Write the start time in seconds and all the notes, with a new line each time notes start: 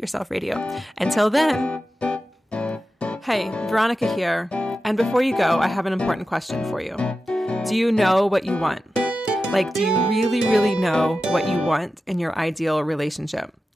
0.54 E3 B3 D4 G4
1.04 E3 B3 D4 G4
1.36 B3 D4 G4
1.52 E3 B3 D4 G4
2.01 E3 B3 D4 G4
2.51 A2 E3 G3 C#4 E4 A4
3.01 A2 E3 G3 C#4 E4 A4
3.33 G3 C#4 E4 A4
3.52 A2 E3 G3 C#4 E4 A4
4.01 A2 E3 G3 C#4 E4 A4
4.51 C3 G3 A#3 E4 G4
4.99 C3 G3 A#3 E4 G4
5.31 A#3 E4 G4
5.50 C3 G3 A#3 E4 G4
5.99 C3 G3 A#3 E4 G4
6.49 B2 F#3 A3 D#4 F#4
6.98 B2 F#3 A3 D#4 F#4
7.28 A3 D#4 F#4
7.47 B2 F#3 A3 D#4 F#4
7.97 B2 F#3 A3 D#4 F#4
8.47 E3 B3 E4 G4
8.96 E3 B3 E4 G4 B4
9.27 B3 E4 G4 A4
9.44 E3 B3 E4 G4 B4
9.75 A4
9.95 E3 B3 E4 G4
10.22 G4
10.41 G2 D3 F3 B3 D4 B4
10.46 G4
10.93 G2 D3 F3 B3 D4 G4
11.24 F3 B3 D4 G4 D5
11.44 G2 D3 F3 B3 D4 G4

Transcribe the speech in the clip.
Yourself Radio. Until then, hey, Veronica here. And before you go, I have an important question for you. Do you know what you want? Like, do you really, really know what you want in your ideal relationship?